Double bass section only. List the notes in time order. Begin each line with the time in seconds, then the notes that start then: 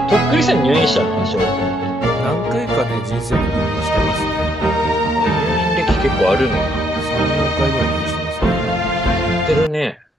0.12 E1
0.33 E1
0.54 E1
0.75 F#1
0.96 F#1
1.18 F#1
1.40 F#1
1.61 F#1
1.83 F#1
2.04 A#1
2.25 A#1
2.47 A#1
2.69 A#1
2.89 A#1
3.11 A#1
3.34 D#2
3.54 D#2
3.76 D#2
3.97 D#2
4.18 D#2
4.40 D#2
4.61 D#2
4.83 D#2
5.04 D#2
5.27 D#2
5.48 D#2
5.88 D#2
6.11 D#2
6.31 D#2
6.52 D#2
6.73 D#2
6.95 D#2
7.16 D#2
7.37 D#2
7.59 D#2
7.80 D#2
8.02 D#2
8.43 F1
8.64 F1
8.85 F1
9.06 F1
9.27 F1
9.50 F1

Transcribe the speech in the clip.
とっくりさん入院したの？足折れた時。何回かね、人生で入院してますね。あ、入院歴結構あるんだ。3、4回ぐらい入院してますね。やってるね。